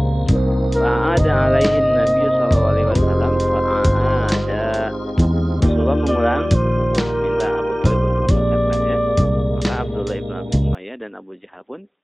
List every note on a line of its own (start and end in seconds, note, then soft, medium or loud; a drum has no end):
0.00 0.26 C#2 medium
0.00 0.22 A#2 medium
0.00 0.27 G#3 medium
0.00 0.23 A#3 medium
0.00 2.92 A#3 medium
0.00 0.24 C4 medium
0.00 2.92 C4 medium
0.00 0.26 G4 medium
0.00 0.27 G#4 medium
0.00 0.28 D5 medium
0.00 0.26 F5 medium
0.00 0.31 A#5 medium
0.24 2.89 C3 medium
0.24 2.91 C4 medium
0.28 1.14 C2 loud
0.28 2.93 C3 medium
0.28 5.58 D#4 medium
0.28 2.92 D#4 medium
0.28 kick loud
0.28 closed hi-hat medium
0.33 2.94 A#4 medium
0.33 2.95 C5 medium
0.72 1.21 A#4 loud
0.72 closed hi-hat medium
1.17 2.48 G1 medium
1.17 2.55 D#5 loud
1.17 kick medium
1.17 closed hi-hat medium
1.61 snare loud
1.61 closed hi-hat medium
2.07 closed hi-hat medium
2.51 2.92 F#1 medium
2.51 2.93 D5 loud
2.51 kick medium
2.51 closed hi-hat medium
2.91 5.57 C4 medium
2.91 5.56 F4 medium
2.91 3.00 B4 medium
2.95 3.81 F1 medium
2.95 5.60 G#3 medium
2.95 5.60 C4 medium
2.95 5.60 F4 medium
2.95 5.59 G4 medium
2.95 5.19 C5 loud
2.95 kick loud
2.95 closed hi-hat medium
3.00 5.60 G#4 medium
3.00 5.62 D#5 medium
3.40 closed hi-hat medium
3.84 5.14 G1 medium
3.84 kick loud
3.84 closed hi-hat medium
4.28 snare loud
4.28 closed hi-hat medium
4.74 closed hi-hat medium
5.18 5.59 E2 loud
5.18 kick medium
5.18 closed hi-hat medium
5.57 8.23 D#3 medium
5.57 8.24 A#3 medium
5.62 6.48 D#2 loud
5.62 8.26 D#3 medium
5.62 8.26 F4 medium
5.62 8.25 F4 medium
5.62 8.26 G4 medium
5.62 8.27 G4 medium
5.62 kick loud
5.62 closed hi-hat medium
5.69 8.28 D5 medium
6.07 6.56 D5 loud
6.07 closed hi-hat medium
6.51 7.81 A#1 medium
6.51 6.99 C5 medium
6.51 kick loud
6.51 closed hi-hat medium
6.95 7.88 A#4 loud
6.95 snare loud
6.95 closed hi-hat medium
7.40 closed hi-hat medium
7.84 8.25 B1 loud
7.84 8.32 C5 medium
7.84 kick medium
7.84 closed hi-hat medium
8.24 10.75 A#2 medium
8.24 10.75 A#3 medium
8.28 9.14 A#1 loud
8.28 10.75 G#3 medium
8.28 10.75 A#3 medium
8.28 10.75 C4 medium
8.28 10.75 G4 medium
8.28 10.07 D5 loud
8.28 kick loud
8.28 closed hi-hat medium
8.33 10.75 G#4 medium
8.33 8.39 C#5 medium
8.41 10.75 D5 medium
8.73 closed hi-hat medium
9.17 10.48 C2 medium
9.17 kick medium
9.17 closed hi-hat medium
9.62 snare loud
9.62 closed hi-hat medium
10.07 closed hi-hat soft
10.52 10.75 C#2 medium
10.52 closed hi-hat medium